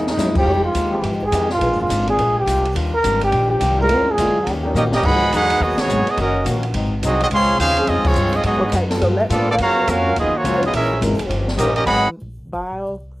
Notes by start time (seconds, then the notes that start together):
Already playing: E2 E3 A#3 C4 G#4
0.07 D#4, snare
0.17 F#2 C3 G#3 A#3 E4, snare, hi-hat pedal
0.35 F3 G#3 C4 D#4 G4, kick, crash
0.45 F2 F3 G#3 D#4 G4, kick
0.65 F4
0.74 D#2 F3 G#3 D#4 G4, kick, hi-hat pedal, ride
0.91 F3 G#3 C4 D#4 G4
1.02 G#2 F3 G#3 D#4 G4, kick, ride
1.24 G#4
1.32 F2 F3 G#3 D#4 G4, kick, hi-hat pedal, ride
1.50 F4, snare
1.59 A#1 A#2 F3 G#3 A#3 D4 F4 G#4, kick, ride
1.71 G#1
1.80 F1 F4
1.89 G#1 A#2 G#3 D4 F4, kick, hi-hat pedal, ride
2.07 G#3 A#3 C4 D4 F4 G#4, ride
2.18 A#1 A#2 G#3 D4 F4, kick, ride
2.39 G4
2.46 C2 A#2 G#3 D4 F4, kick, hi-hat pedal, ride
2.65 ride
2.74 D#2 D#3 G3 D4 F4, kick, ride
2.94 A#4
3.03 G#1 D#3 G3 D4 F4, kick, hi-hat pedal, ride
3.21 G4, ride
3.31 A#1 D#3 G3 D4 F4, kick, ride
3.48 F3 D4 G4
3.60 C2 D#3 G3 D4 F4, kick, hi-hat pedal, ride
3.78 G#3 C4 D4 E4 F4 A#4
3.87 D2 D3 G#3 C4 F4, kick, ride
4.11 G#4
4.17 E2 D3 G#3 C4 D4 E4 F4, kick, hi-hat pedal, ride
4.46 D#2 D#3 A#3 C#4 G4, kick, ride
4.64 D#3 G3 A#3 C#4 D#4 G4 A#4
4.74 A#2 D#3 G3 A#3 C#4 D#4 G4 A#4 D#5, hi-hat pedal
4.92 G3 A#3 C#4 D#4 G4 A#4 D#5, snare
5.02 G#2 D#3 F#3 G#3 B3 D#4 F#4 G#4 D#5 F#5 B5, kick, crash
5.31 E2 G#2 F#3 B3 D#4 F#4 G#4 B4 F#5, kick, hi-hat pedal, ride
5.50 ride
5.60 D#2 G#2 F#3 B3 D#4 F#4 G#4 D#5, kick
5.77 D#3 F#3 B3 C#4 F#4 G#4 C#5, snare, ride
5.87 G#1 G#2 F#3 B3 D#4, hi-hat pedal
6.07 F#3 B3 D#4 F#4 G#4 D#5, muted upright bass stroke, ride
6.17 F#1 D#3 F#3 A#3 C#4 D#4 F#4, kick, ride
6.22 C#4 F#4 A#4 D#5
6.44 A#1 D#3 A#3 C#4 F#4, kick, hi-hat pedal, ride
6.63 ride
6.74 G#1 G#2 F#3 C4 D#4, kick, ride
7.02 C2 G#2 F#3 C4 D#4, kick, hi-hat pedal, ride
7.06 C4 F#4 G#4 D#5
7.20 F#3 C4 D#4 F#4 G#4 D#5, ride
7.30 C#2 C#3 F3 G#3 C4 F4, kick, ride
7.35 G#4 C#5 F5 C6
7.58 D#2 C#3 G#3 C4 C#4 F4 G#4 C5 F5, kick, hi-hat pedal, ride
7.76 F3 C4 C#4 G#4, ride
7.86 F2 C#3 G#3 C4 D#4 F4 G#4 D#5, kick, ride
7.96 C#2
8.04 C2 F3 G#3 C4 C#4 F4 C#5, kick, crash
8.15 G2 C#3 G#3 C4 F4, hi-hat pedal
8.32 C4 D#4 F4 G#4 D#5, ride
8.43 G#2 F#3 B3 D#4 F#4 G#4 D#5, kick, ride
8.72 F#2 G#2 F#3 B3 D#4, kick, hi-hat pedal, ride
8.90 G3 B3 F4 A4, snare, ride
9.01 G2 G3 B3 F4 A4, kick, ride
9.29 A2 F3 G3 B3 D4 F4 A4 D5, kick, hi-hat pedal, ride
9.48 F3 B3 D4 F4 A4 D5
9.58 F#2 C#3 F3 A#3 C#4, kick, ride
9.62 F#4 C#5 F5 A#5
9.87 F2 F#2 F3 A#3 C#4 F4 F#4 A#4 F5, kick, hi-hat pedal, ride
10.04 F#3 C#4 F4 A#4
10.16 D#2 F#2 F3 A#3 B3 C#4 D#4 F4 D#5, kick, ride
10.20 G#4
10.36 F3 A#3 C#4 F4 F#4 C#5
10.44 C#2 F#2 F3 F#3 A#3 C#4 F4 C#5, kick, hi-hat pedal, ride
10.61 D#4, ride
10.66 B3 F4 G#4 D#5
10.72 A#1 A#2 E3 G#3 C#4 E4 G#4 E5, kick, ride
10.76 C#4 A#4
11.01 G#1 A#2 E3 G#3 C#4 E4 A#4, kick, hi-hat pedal, ride
11.18 muted upright bass stroke, ride
11.27 G1 D#3 A#3 C#4 G4, kick, ride
11.48 snare
11.57 A#1 D#3 G3 A#3 C#4 D#4 G4 A#4 D#5, kick, hi-hat pedal, ride
11.74 G3 A#3 C#4 D#4 G4 A#4 D#5, ride
11.84 G#1 G#2 D#3 F#3 B3 D#4 G#4 D#5 F#5 B5, kick, ride